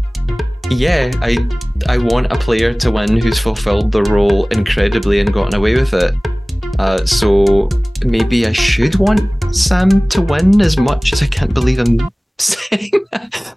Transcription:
0.15 0.33 F1 loud
0.15 closed hi-hat medium
0.29 0.33 F4 medium
0.29 high tom soft
0.39 kick loud
0.39 cross-stick medium
0.64 0.73 F2 medium
0.64 0.67 F4 loud
0.64 closed hi-hat medium
0.77 0.85 F1 medium
0.88 0.98 F1 medium
0.88 kick loud
1.02 cross-stick medium
1.12 1.22 G#1 medium
1.12 1.18 F4 medium
1.12 closed hi-hat medium
1.12 high tom soft
1.26 1.34 F1 medium
1.37 kick loud
1.37 cross-stick medium
1.51 1.58 F1 medium
1.51 1.53 F4 loud
1.61 1.71 D#1 medium
1.61 closed hi-hat medium
1.75 1.82 C2 medium
1.86 kick loud
1.99 2.04 F4 medium
1.99 high tom soft
2.10 2.28 F1 loud
2.10 closed hi-hat medium
2.34 2.38 F4 loud
2.34 kick loud
2.34 cross-stick medium
2.59 2.68 F2 medium
2.59 kick medium
2.59 closed hi-hat medium
2.72 2.80 F1 medium
2.83 2.93 F1 medium
2.83 2.89 F4 medium
2.83 kick loud
2.83 high tom soft
2.97 cross-stick medium
3.07 3.17 G#1 medium
3.07 closed hi-hat medium
3.21 3.29 F1 medium
3.21 3.24 F4 loud
3.32 kick loud
3.32 cross-stick medium
3.46 3.53 F1 medium
3.56 3.66 D#1 medium
3.56 closed hi-hat medium
3.70 3.78 C2 medium
3.70 3.75 F4 medium
3.70 high tom soft
3.81 kick loud
4.05 4.23 F1 loud
4.05 4.09 F4 loud
4.05 closed hi-hat medium
4.30 kick loud
4.30 cross-stick medium
4.54 4.64 F2 medium
4.54 4.60 F4 medium
4.54 closed hi-hat medium
4.54 high tom soft
4.68 4.75 F1 medium
4.78 4.88 F1 medium
4.78 kick loud
4.92 4.95 F4 loud
4.92 cross-stick medium
5.03 5.12 G#1 medium
5.03 closed hi-hat medium
5.16 5.24 F1 medium
5.27 kick loud
5.27 cross-stick medium
5.41 5.48 F1 medium
5.41 5.45 F4 medium
5.41 high tom soft
5.51 5.61 D#1 medium
5.51 closed hi-hat medium
5.65 5.73 C2 medium
5.76 5.79 F4 loud
5.76 kick loud
6.00 6.18 F1 loud
6.00 closed hi-hat medium
6.25 6.31 F4 medium
6.25 kick loud
6.25 cross-stick medium
6.25 high tom soft
6.49 6.59 F2 medium
6.49 kick medium
6.49 closed hi-hat medium
6.63 6.70 F1 medium
6.63 6.66 F4 loud
6.73 6.83 F1 medium
6.73 kick loud
6.87 cross-stick medium
6.98 7.07 G#1 medium
6.98 closed hi-hat medium
7.11 7.19 F1 medium
7.11 7.16 F4 medium
7.11 high tom soft
7.22 7.26 C4 medium
7.22 kick loud
7.22 cross-stick medium
7.36 7.43 F1 loud
7.46 7.56 F1 loud
7.46 7.56 F4 medium
7.46 closed hi-hat medium
7.60 7.68 D#1 loud
7.71 7.75 F4 loud
7.71 kick loud
7.71 closed hi-hat medium
7.85 closed hi-hat soft
7.95 8.13 F1 loud
7.95 closed hi-hat medium
8.09 high tom soft
8.20 8.29 G4 loud
8.20 kick loud
8.20 cross-stick medium
8.20 closed hi-hat medium
8.33 closed hi-hat soft
8.44 8.54 F2 medium
8.44 closed hi-hat medium
8.58 8.65 F1 medium
8.58 8.61 F4 loud
8.58 closed hi-hat soft
8.68 8.78 F1 medium
8.68 kick loud
8.68 closed hi-hat medium
8.82 cross-stick medium
8.93 9.03 G#1 medium
8.93 closed hi-hat medium
8.93 high tom soft
9.07 9.14 F1 medium
9.07 9.14 G4 loud
9.07 closed hi-hat soft
9.17 kick loud
9.17 cross-stick medium
9.17 closed hi-hat medium
9.31 9.39 F1 medium
9.42 9.51 D#1 medium
9.42 9.45 F4 loud
9.42 closed hi-hat medium
9.42 mid tom medium
9.55 9.63 C2 medium
9.66 kick loud
9.66 closed hi-hat medium
9.80 closed hi-hat soft
9.80 high tom soft
9.90 10.09 F1 loud
9.90 9.99 G4 loud
9.90 closed hi-hat medium
10.15 kick loud
10.15 cross-stick loud
10.15 closed hi-hat medium
10.28 10.31 F4 loud
10.28 closed hi-hat soft
10.28 mid tom medium
10.39 10.49 F2 medium
10.39 kick medium
10.39 closed hi-hat medium
10.53 10.60 F1 medium
10.53 closed hi-hat soft
10.64 10.73 F1 medium
10.64 kick loud
10.64 closed hi-hat medium
10.64 high tom soft
10.77 10.84 G4 loud
10.77 cross-stick medium
10.88 10.98 G#1 medium
10.88 closed hi-hat medium
11.02 11.09 F1 medium
11.02 closed hi-hat soft
11.12 11.16 F4 loud
11.12 kick loud
11.12 cross-stick medium
11.12 closed hi-hat medium
11.26 11.34 F1 loud
11.37 11.47 D#1 medium
11.37 closed hi-hat medium
11.37 mid tom medium
11.51 11.58 C2 medium
11.51 high tom soft
11.61 11.70 G4 loud
11.61 kick loud
11.61 closed hi-hat medium
11.75 closed hi-hat soft
11.86 12.04 F1 loud
11.86 closed hi-hat medium
11.99 12.02 F4 loud

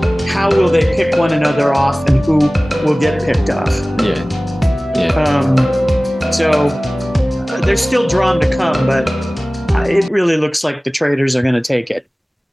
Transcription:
0.00 2.11 F3 medium
0.00 1.13 C4 medium
0.00 0.51 E4 medium
0.00 0.52 A4 loud
0.00 kick medium
0.00 cross-stick medium
0.00 shaker soft
0.19 0.45 E1 medium
0.19 0.81 A3 medium
0.19 closed hi-hat medium
0.19 shaker medium
0.35 shaker medium
0.51 1.14 F1 loud
0.51 0.66 D4 medium
0.51 0.84 B4 loud
0.51 cross-stick medium
0.51 closed hi-hat soft
0.51 shaker soft
0.66 2.15 E4 soft
0.66 shaker soft
0.81 1.44 A3 medium
0.81 1.30 C5 loud
0.81 kick medium
0.81 closed hi-hat medium
0.81 shaker medium
0.97 shaker medium
1.12 1.65 A1 medium
1.12 1.76 C4 medium
1.12 cross-stick medium
1.12 closed hi-hat soft
1.12 shaker soft
1.29 1.79 E5 loud
1.29 shaker medium
1.45 2.15 A3 medium
1.45 cross-stick medium
1.45 closed hi-hat medium
1.45 shaker medium
1.60 shaker medium
1.75 2.03 F#1 medium
1.75 2.15 C4 medium
1.75 2.40 D5 loud
1.75 closed hi-hat soft
1.75 shaker medium
1.93 shaker soft
2.07 2.46 G1 medium
2.07 4.62 G2 medium
2.07 kick loud
2.07 closed hi-hat medium
2.07 shaker medium
2.23 shaker soft
2.40 3.66 B3 medium
2.40 2.55 D5 medium
2.40 closed hi-hat medium
2.40 shaker medium
2.54 2.81 G1 medium
2.54 kick medium
2.54 cross-stick medium
2.54 shaker soft
2.71 3.97 F3 medium
2.71 3.39 B4 loud
2.71 cross-stick medium
2.71 closed hi-hat medium
2.71 shaker medium
2.87 shaker medium
3.03 3.36 G1 loud
3.03 4.68 F4 medium
3.03 closed hi-hat soft
3.03 shaker soft
3.19 shaker soft
3.34 3.60 G2 loud
3.34 4.62 D3 medium
3.34 4.31 G4 medium
3.34 kick medium
3.34 closed hi-hat medium
3.34 shaker medium
3.50 shaker soft
3.66 3.99 G1 medium
3.66 4.30 B3 medium
3.66 kick medium
3.66 cross-stick medium
3.66 closed hi-hat soft
3.66 shaker soft
3.83 shaker medium
3.98 4.24 B1 loud
3.98 4.68 F3 medium
3.98 cross-stick medium
3.98 closed hi-hat medium
3.98 shaker medium
4.15 shaker medium
4.30 4.62 G1 medium
4.30 4.93 B3 medium
4.30 closed hi-hat medium
4.30 shaker medium
4.47 shaker soft
4.61 5.13 C2 loud
4.61 7.13 B2 medium
4.61 7.13 G3 medium
4.61 7.12 E4 medium
4.61 7.12 G4 medium
4.61 5.13 E5 loud
4.61 kick loud
4.61 closed hi-hat medium
4.61 shaker medium
4.78 shaker soft
4.94 6.19 B3 medium
4.94 closed hi-hat medium
4.94 shaker medium
5.09 5.58 D5 loud
5.09 kick medium
5.09 cross-stick medium
5.09 shaker soft
5.25 5.51 G1 loud
5.25 5.88 G3 medium
5.25 closed hi-hat medium
5.25 shaker medium
5.41 shaker soft
5.41 shaker medium
5.56 6.08 B1 medium
5.56 7.50 E4 medium
5.56 6.24 C5 loud
5.56 cross-stick medium
5.56 closed hi-hat soft
5.56 shaker soft
5.73 shaker soft
5.88 6.51 G3 medium
5.88 kick medium
5.88 closed hi-hat medium
5.88 shaker medium
6.04 shaker medium
6.20 6.71 E2 medium
6.20 6.82 B3 medium
6.20 6.88 E5 medium
6.20 cross-stick medium
6.20 closed hi-hat soft
6.20 shaker soft
6.36 shaker soft
6.36 shaker medium
6.51 7.78 G3 medium
6.51 cross-stick medium
6.51 closed hi-hat medium
6.51 shaker medium
6.67 shaker medium
6.69 shaker medium
6.83 7.09 B1 medium
6.83 7.21 B3 medium
6.83 7.20 D5 loud
6.83 closed hi-hat medium
6.83 shaker medium
6.98 shaker soft
7.00 shaker medium
7.15 7.40 C2 medium
7.15 9.68 C3 medium
7.15 7.53 C5 loud
7.15 kick loud
7.15 closed hi-hat medium
7.15 shaker medium
7.31 shaker soft
7.47 8.73 A#3 medium
7.47 closed hi-hat medium
7.47 shaker medium
7.51 7.57 A#4 medium
7.51 7.67 C5 medium
7.63 7.88 C2 medium
7.63 7.84 A#4 medium
7.63 kick medium
7.63 cross-stick medium
7.63 shaker medium
7.79 8.40 G3 medium
7.79 9.38 C5 loud
7.79 closed hi-hat medium
7.79 shaker medium
7.94 shaker medium
8.10 8.35 C2 loud
8.10 10.08 E4 medium
8.10 closed hi-hat soft
8.10 shaker soft
8.27 shaker soft
8.41 8.75 C3 loud
8.41 9.04 G3 medium
8.41 kick medium
8.41 closed hi-hat medium
8.41 shaker medium
8.59 shaker medium
8.74 8.99 C2 medium
8.74 9.36 A#3 medium
8.74 cross-stick medium
8.74 closed hi-hat soft
8.74 shaker soft
8.91 shaker medium
9.05 9.31 E2 loud
9.05 9.75 G3 medium
9.05 cross-stick loud
9.05 closed hi-hat medium
9.05 shaker medium
9.22 shaker medium
9.37 9.62 C2 medium
9.37 9.75 A#3 medium
9.37 closed hi-hat soft
9.37 shaker soft
9.54 shaker medium
9.69 10.08 F2 medium
9.69 10.08 G4 loud
9.69 kick loud
9.69 closed hi-hat medium
9.69 shaker medium
9.85 shaker soft
10.01 10.08 G3 medium
10.01 closed hi-hat medium
10.01 shaker medium

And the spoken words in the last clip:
how will they pick one another off and who will get picked off. Yeah. Yeah. Um, so uh, there's still drama to come, but it really looks like the traitors are going to take it.